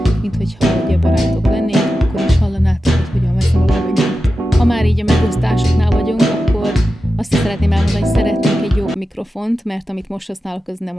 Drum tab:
HH |x---x---x---x---|x---x---x---x---|x---x---x---x---|x---x---x---x---|
SD |----o-------o--o|----o-----o-o---|----o-------o--o|----o--o----o--o|
BD |o---------o---o-|o---------o---o-|o---------o---o-|o---------o---o-|